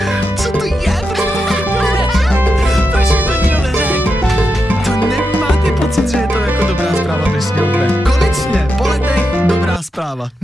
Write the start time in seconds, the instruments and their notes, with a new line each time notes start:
Already playing: upright bass G2
0.07 grand piano B3 B4 D5, trumpet section B4 B5, high conga, low agogo
0.22 cowbell, high conga, short guiro
0.38 upright bass D2, grand piano G3 G4 G5, high conga, low agogo, short guiro
0.54 cowbell, high conga, low conga, low agogo, long guiro
0.70 upright bass D2, grand piano B3 B4 D5, high conga
0.86 upright bass E2, cowbell, high conga, low timbale, low agogo, short guiro
1.02 grand piano G3 G4 G5, cowbell, short guiro
1.18 trumpet section D5 D6, cowbell, high conga, low agogo, long guiro, claves
1.34 grand piano G3 G4 G5, high conga
1.50 grand piano B3 B4 D5, trumpet section D5 D6, cowbell, high conga, low agogo, short guiro, claves
1.66 upright bass B1, grand piano G3 G4 G5, high conga, short guiro
1.82 trumpet section B4 B5, cowbell, high conga, low agogo, long guiro
1.98 grand piano B3 B4 D5, high conga
2.14 upright bass C2, cowbell, high conga, low agogo, short guiro, claves
2.30 grand piano G3 G4 G5, trumpet section C5 C6, cowbell, high conga, short guiro
2.46 grand piano G3 G4 G5, cowbell, high conga, low agogo, long guiro
2.62 grand piano B2 B4 C5, trumpet section E5 E6, high conga, low agogo, claves
2.78 cowbell, high conga, short guiro
2.94 upright bass C2, grand piano G3 G4 G5, trumpet section D5 D6, high conga, low agogo, short guiro
3.10 cowbell, high conga, low conga, low agogo, long guiro, claves
3.26 upright bass C2, grand piano B2 B4 C5, trumpet section E5 E6, high conga
3.42 upright bass D2, cowbell, high conga, low timbale, low agogo, short guiro
3.58 grand piano F#3 F#4 F#5, cowbell, short guiro
3.74 trumpet section D5 D6, cowbell, high conga, low agogo, long guiro, claves
3.90 grand piano F#3 F#4 F#5, high conga
4.06 grand piano A3 A4 C5, trumpet section B4 B5, cowbell, high conga, low agogo, short guiro, claves
4.22 upright bass A1, grand piano F#3 F#4 F#5, trumpet section A4 A5, high conga, short guiro
4.38 cowbell, high conga, low agogo, long guiro
4.54 grand piano A3 A4 C5, high conga
4.70 upright bass G1, trumpet section A4 A5, cowbell, high conga, low timbale, low agogo, short guiro, claves
4.86 grand piano G3 G4 G5, trumpet section B4 B5, cowbell, high conga, short guiro
5.02 grand piano G3 G4 G5, cowbell, high conga, high timbale, low agogo, long guiro
5.18 grand piano B3 B4 D5, high conga, high timbale, low agogo, claves
5.34 cowbell, high conga, high timbale, short guiro
5.49 upright bass D2, grand piano G3 G4 G5, high bongo, high conga, low agogo, short guiro
5.65 cowbell, high conga, low conga, low timbale, low agogo, long guiro, claves
5.82 grand piano B3 B4 D5, low bongo, high conga, low conga, low timbale
5.97 upright bass C2, cowbell, low bongo, high conga, low timbale, low agogo, short guiro
6.14 grand piano G3 G4 G5, cowbell, low bongo, low timbale, short guiro
6.30 trumpet section B3 B4, cowbell, high conga, low agogo, long guiro, claves
6.46 grand piano B3 B4 C5, trumpet section D4 D5, high conga
6.62 grand piano B3 B4 C5, cowbell, high conga, low agogo, short guiro, claves
6.77 upright bass F2, grand piano F3 F4 F5, high conga, short guiro
6.94 trumpet section C4 C5, cowbell, high conga, low agogo, long guiro
7.10 grand piano A3 A4 C5, trumpet section B3 B4, high conga
7.25 upright bass G2, grand piano A3 A4 C5, trumpet section A3 A4, cowbell, high conga, low timbale, low agogo, short guiro, claves
7.41 trumpet section B3 B4, cowbell, short guiro
7.57 grand piano F3 F4 F5, cowbell, high conga, low agogo, long guiro
7.74 grand piano F3 F4 F5, high conga, low agogo, claves
7.89 cowbell, high conga, short guiro
8.05 upright bass C2, grand piano B3 B4 C5, trumpet section C4 C5, high conga, low agogo, short guiro
8.21 grand piano G3 G4 G5, cowbell, high conga, low conga, low agogo, long guiro, claves
8.37 upright bass B1, grand piano C4 G4 C5, high conga, low conga
8.53 upright bass C2, cowbell, high conga, low agogo, short guiro
8.69 grand piano G3 G4 G5, cowbell, short guiro
8.85 trumpet section B3 B4, cowbell, high conga, low agogo, long guiro, claves
9.01 grand piano B3 B4 C5, trumpet section D4 D5, high conga
9.17 grand piano B3 B4 C5, cowbell, high conga, low agogo, short guiro, claves
9.33 upright bass F2, grand piano F3 F4 F5, high conga, short guiro
9.49 trumpet section C4 C5, cowbell, high conga, low agogo, long guiro
9.65 grand piano A3 A4 C5, trumpet section B3 B4, high conga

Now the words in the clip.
Co to je? Proč mi to nikdo neřek? Proč mi to nikdo neřek? To nemáte pocit, že je to jako dobrá zpráva dnešního dne. Konečně, po letech, dobrá zpráva.